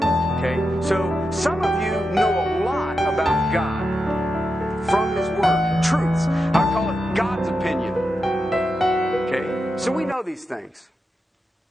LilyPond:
\new Staff \with { instrumentName = "Grand piano" } { \time 3/4 \key e \minor \tempo 4 = 55 << { a''4. g''8 fis''8. g''16 | a''4. g''8 fis''4 | a''4. g''16 e''16 fis''4 | } \\ { <e,, e,>16 b,16 g16 d'16 e'16 fis'16 g'16 d''16 g'16 fis'16 d'16 g16 | d,16 a,16 fis16 d'16 e'16 a'16 fis'16 d''16 a,,16 e,16 e16 cis'16 | c,16 g,16 fis16 c'16 e'16 b'16 fis'16 c''16 fis'16 b'16 c'16 fis16 | } >> }